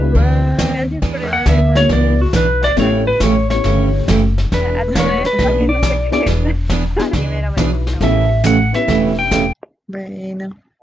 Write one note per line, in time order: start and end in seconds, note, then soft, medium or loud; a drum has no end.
0.00 0.14 C#2 medium
0.00 0.56 G#3 medium
0.00 0.56 B3 medium
0.00 0.56 D4 medium
0.00 0.56 E4 medium
0.00 0.56 F#4 medium
0.00 0.56 G#4 medium
0.00 0.56 B4 medium
0.00 0.55 E5 medium
0.15 0.58 D2 medium
0.15 0.38 E3 medium
0.15 0.39 B3 medium
0.15 0.39 D4 medium
0.15 0.39 G#4 medium
0.15 brush sweep medium
0.15 kick soft
0.58 1.01 D#2 medium
0.58 0.71 E3 medium
0.58 0.72 B3 medium
0.58 0.72 D4 medium
0.58 0.72 G#4 medium
0.58 snare medium
0.58 hi-hat pedal medium
1.02 1.37 E2 medium
1.02 1.26 E3 medium
1.02 1.26 B3 medium
1.02 1.26 D4 medium
1.02 1.26 G#4 medium
1.02 brush sweep medium
1.02 kick soft
1.02 snare soft
1.33 1.46 F#5 medium
1.46 1.83 D2 medium
1.46 1.59 E3 medium
1.46 1.59 B3 medium
1.46 1.59 D4 medium
1.46 1.59 G#4 medium
1.46 1.76 E5 medium
1.46 kick soft
1.46 snare medium
1.46 hi-hat pedal medium
1.75 2.30 G#3 medium
1.75 2.30 B3 medium
1.75 2.31 D4 medium
1.75 2.31 E4 medium
1.75 2.31 F#4 medium
1.75 1.90 C#5 loud
1.75 snare soft
1.89 2.27 C#2 medium
1.89 2.13 E3 medium
1.89 2.13 B3 medium
1.89 2.13 D4 medium
1.89 2.14 G#4 medium
1.89 2.20 D5 medium
1.89 brush sweep soft
1.89 kick soft
1.89 snare soft
2.21 2.34 F#4 soft
2.33 2.70 B1 medium
2.33 2.46 E3 medium
2.33 2.46 B3 medium
2.33 2.46 D4 medium
2.33 2.46 G#4 medium
2.33 2.64 B4 loud
2.33 kick soft
2.33 snare medium
2.33 hi-hat pedal medium
2.63 2.77 D5 loud
2.63 snare soft
2.76 3.12 A1 medium
2.76 3.01 C#3 medium
2.76 3.01 E3 medium
2.76 3.04 A3 medium
2.76 3.01 A3 medium
2.76 3.04 B3 medium
2.76 3.04 C#4 medium
2.76 3.01 C#4 medium
2.76 3.04 E4 medium
2.76 3.04 G4 medium
2.76 3.01 G4 medium
2.76 3.07 C#5 medium
2.76 brush sweep soft
2.76 kick soft
2.76 snare soft
3.07 3.21 B4 medium
3.20 3.58 A1 medium
3.20 3.34 C#3 medium
3.20 3.34 E3 medium
3.20 3.34 A3 medium
3.20 3.34 C#4 medium
3.20 3.34 G4 medium
3.20 3.50 C#5 medium
3.20 kick soft
3.20 snare medium
3.20 hi-hat pedal medium
3.50 4.05 A3 medium
3.50 4.05 B3 soft
3.50 4.05 C#4 soft
3.50 4.06 E4 soft
3.50 4.06 G4 medium
3.50 4.05 C#5 medium
3.50 snare soft
3.64 4.01 G1 medium
3.64 3.88 C#3 medium
3.64 3.88 E3 medium
3.64 3.88 A3 medium
3.64 3.88 C#4 medium
3.64 3.88 G4 medium
3.64 brush sweep soft
3.64 kick soft
3.64 snare soft
4.08 4.45 F#1 medium
4.08 4.21 C#3 medium
4.08 4.21 E3 medium
4.08 4.21 A3 medium
4.08 4.21 C#4 medium
4.08 4.21 G4 medium
4.08 kick soft
4.08 snare medium
4.08 hi-hat pedal medium
4.38 snare soft
4.52 5.22 E1 medium
4.52 4.75 E3 soft
4.52 4.75 B3 medium
4.52 4.75 D4 medium
4.52 4.76 G#4 medium
4.52 4.94 B4 medium
4.52 brush sweep soft
4.52 kick soft
4.52 snare soft
4.95 5.08 E3 medium
4.95 5.08 B3 medium
4.95 5.08 D4 medium
4.95 5.08 G#4 medium
4.95 kick soft
4.95 snare medium
4.95 hi-hat pedal medium
4.99 5.26 C#5 medium
5.25 5.66 B4 medium
5.25 snare soft
5.39 6.09 B1 medium
5.39 5.62 E3 medium
5.39 5.63 B3 medium
5.39 5.63 D4 medium
5.39 5.63 G#4 medium
5.39 brush sweep soft
5.39 kick soft
5.39 snare soft
5.69 6.09 D5 medium
5.83 5.95 E3 medium
5.83 5.95 B3 medium
5.83 5.95 D4 medium
5.83 5.96 G#4 medium
5.83 kick soft
5.83 snare medium
5.83 hi-hat pedal medium
6.11 6.24 B3 medium
6.11 6.25 D4 medium
6.11 6.25 E4 medium
6.11 6.25 F#4 medium
6.11 6.25 G#4 loud
6.11 6.26 D5 medium
6.11 snare soft
6.26 6.96 E1 medium
6.26 6.50 E3 medium
6.26 6.50 B3 medium
6.26 6.50 D4 medium
6.26 6.50 G#4 medium
6.26 brush sweep medium
6.26 kick soft
6.26 snare soft
6.70 6.83 E3 medium
6.70 6.83 B3 medium
6.70 6.83 D4 medium
6.70 6.83 G#4 medium
6.70 kick soft
6.70 snare medium
6.70 hi-hat pedal medium
6.98 7.11 B3 medium
6.98 7.12 D4 medium
6.98 7.12 E4 medium
6.98 7.12 F#4 medium
6.98 7.12 G#4 medium
6.98 snare soft
7.13 7.51 C#2 medium
7.13 7.37 E3 medium
7.13 7.37 B3 medium
7.13 7.38 D4 medium
7.13 7.38 G#4 medium
7.13 brush sweep soft
7.13 kick soft
7.13 snare soft
7.56 7.94 B1 medium
7.56 7.70 E3 medium
7.56 7.83 B3 medium
7.56 7.70 B3 medium
7.56 7.83 D4 medium
7.56 7.70 D4 medium
7.56 7.84 E4 medium
7.56 7.84 F#4 medium
7.56 7.70 G#4 medium
7.56 7.84 B4 medium
7.56 kick soft
7.56 snare medium
7.56 hi-hat pedal medium
7.87 snare soft
8.00 8.70 A1 loud
8.00 8.24 C#3 medium
8.00 8.25 E3 medium
8.00 8.25 A3 medium
8.00 8.27 B3 medium
8.00 8.27 C#4 medium
8.00 8.25 C#4 medium
8.00 8.27 E4 medium
8.00 8.28 G4 medium
8.00 8.25 G4 medium
8.00 8.28 A4 medium
8.00 8.43 E5 medium
8.00 brush sweep soft
8.00 kick soft
8.00 snare soft
8.44 8.56 C#3 medium
8.44 8.56 E3 medium
8.44 8.56 A3 medium
8.44 8.57 C#4 medium
8.44 8.57 G4 medium
8.44 8.74 F#5 loud
8.44 kick soft
8.44 snare medium
8.44 hi-hat pedal medium
8.73 9.28 B3 medium
8.73 9.28 C#4 medium
8.73 9.28 E4 medium
8.73 9.29 G4 medium
8.73 9.29 B4 medium
8.73 9.15 E5 loud
8.73 snare soft
8.88 9.54 E1 medium
8.88 9.11 C#3 medium
8.88 9.11 E3 medium
8.88 9.11 A3 medium
8.88 9.11 C#4 medium
8.88 9.11 G4 medium
8.88 brush sweep medium
8.88 kick soft
8.88 snare soft
9.19 9.54 G5 medium
9.31 9.44 C#3 medium
9.31 9.44 E3 medium
9.31 9.44 A3 medium
9.31 9.44 C#4 medium
9.31 9.44 G4 medium
9.31 kick soft
9.31 snare medium
9.31 hi-hat pedal medium